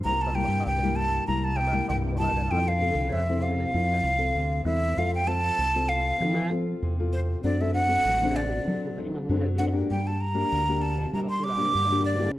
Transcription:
<<
  \new Staff \with { instrumentName = "Flute" } { \time 4/4 \key f \major \tempo 4 = 97 bes''16 a''16 g''8 g''8 a''8 bes''16 a''16 g''8 g''8 a''8 | g''16 f''8. e''8 f''2 e''8 | f''16 g''16 a''4 f''4 r4 c''8 | d''16 e''16 fis''4 d''4 r4 fis''8 |
g''16 a''16 bes''4 a''8 bes''16 c'''16 d'''4 d''8 | }
  \new Staff \with { instrumentName = "Nylon-string guitar" } { \time 4/4 \key f \major << { <g bes e'>8 <g bes e'>8. <g bes e'>8. <g bes e'>8 r16 <g bes e'>8. <g bes e'>16 r16 | <c' e' a'>8 <c' a'>8. <c' e' a'>8. <c' e' a'>8 r16 <c' a'>8. <c' e' a'>8 | <c' f' a'>8 <c' f' a'>8 r16 <c' f' a'>8. <c' f' a'>16 r16 <c' f' a'>8. <c' f' a'>8. | <c' d' a'>16 <c' d' a'>16 <c' d' a'>16 <c' d' a'>8 <c' d' a'>8. <c' d' a'>8 <c' d' a'>16 r16 <c' d' a'>16 r16 <c' d' a'>16 <bes d' g'>16~ |
<bes d' g'>16 r8 <bes d' g'>8 <bes d' g'>8. <bes d' g'>8. <bes d' g'>8 <bes d' g'>8 <bes e' g'>16 | } \\ { c4 g,4 c4 g,4 | f4 c4 f4 c4 | f4 c4 f4 c4 | fis4 fis4 fis4 fis4 |
g4 d4 g4 d4 | } >> }
  \new Staff \with { instrumentName = "Fingered electric bass" } { \clef bass \time 4/4 \key f \major c,8. g,16 c,4 c,4 c,8. c,16 | f,8. c,16 f,4 f,8 c,8 d,8 e,8 | f,4 c,4 f4 e,4 | fis,4 a,,4 fis4 fis,4 |
g,4 d,4 g4 g,4 | }
>>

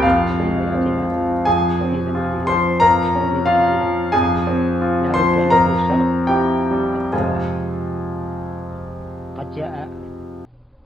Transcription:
<<
  \new Staff \with { instrumentName = "Grand piano" } { \time 2/4 \key f \minor \tempo 4 = 84 <f' f''>4. r8 | <aes' aes''>4. <c'' c'''>8 | <bes' bes''>4 <f' f''>4 | <aes' aes''>4. <c'' c'''>8 |
<bes' bes''>4 <g' g''>4 | <f, c aes c' f' aes' aes''>2~ | <f, c aes c' f' aes' aes''>2 | }
  \new Staff \with { instrumentName = "Grand piano" } { \clef bass \time 2/4 \key f \minor f,8 aes8 c'8 f8 | f,8 c'8 f'8 f8 | f,8 des'4 f8 | f,8 c'8 f'8 f8 |
f,8 c'8 e'8 g8 | r2 | r2 | }
>>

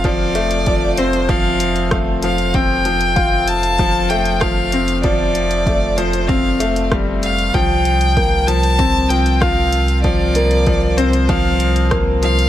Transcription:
<<
  \new Staff \with { instrumentName = "Violin" } { \time 4/4 \key f \major \tempo 4 = 96 d''4. c''8 f''4 r8 f''8 | g''4. a''4 g''8 f''4 | d''4. c''8 f''4 r8 f''8 | g''4. a''4 g''8 f''4 |
d''4. c''8 f''4 r8 f''8 | }
  \new Staff \with { instrumentName = "Upright piano" } { \clef bass \time 4/4 \key f \major f8 a8 f8 c'8 f8 r8 a8 f8 | c'8 f8 f'8 r8 f8 a8 f8 c'8 | f8 r8 a8 f8 c'8 a8 g8 r8 | f8 r8 bes8 f8 c'8 f8 f'8 r8 |
f8 bes8 f8 c'8 f8 r8 bes8 f8 | }
  \new Staff \with { instrumentName = "Sub bass" } { \clef bass \time 4/4 \key f \major f,,1~ | f,,1~ | f,,1 | c,1~ |
c,1 | }
  \new DrumStaff \with { instrumentName = "Drums" } \drummode { \time 4/4 <hh bd>8 hh16 hh16 <hh bd>8 hh16 hh16 <hh bd>8 hh16 hh16 <hh bd ss>8 hh16 hh16 | <hh bd>8 hh16 hh16 <hh bd>8 hh16 hh16 <hh bd>8 hh16 hh16 <hh bd ss>8 hh16 hh16 | <hh bd>8 hh16 hh16 <hh bd>8 hh16 hh16 <hh bd>8 hh16 hh16 <hh bd ss>8 hh16 hh16 | <hh bd>8 hh16 hh16 <hh bd>8 hh16 hh16 <hh bd>8 hh16 hh16 <hh bd ss>8 hh16 hh16 |
<hh bd>8 hh16 hh16 <hh bd>8 hh16 hh16 <hh bd>8 hh16 hh16 <hh bd ss>8 hh16 hh16 | }
>>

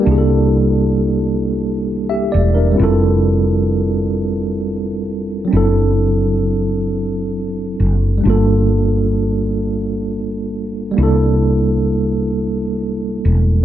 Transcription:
<<
  \new Staff \with { instrumentName = "Tine electric piano" } { \time 6/8 \key c \mixolydian \tempo 4. = 44 << { g'16 r2 <g' e''>16 d''16 <d' bes'>16~ | <d' bes'>16 r2 r8. | r2. | r2. |
r2. | } \\ { <g bes d' e' aes' a'>2. | <g c' e' f' a'>2. | <fis c' d' e' a'>2. | <g a bes d' f' a'>2. |
<g bes d' e' a'>2. | } >> }
  \new Staff \with { instrumentName = "Fretless electric bass" } { \clef bass \time 6/8 \key c \mixolydian c,2~ c,8 e,,8 | f,,2. | fis,,2~ fis,,8 fis,,8 | g,,2. |
c,2~ c,8 e,,8 | }
>>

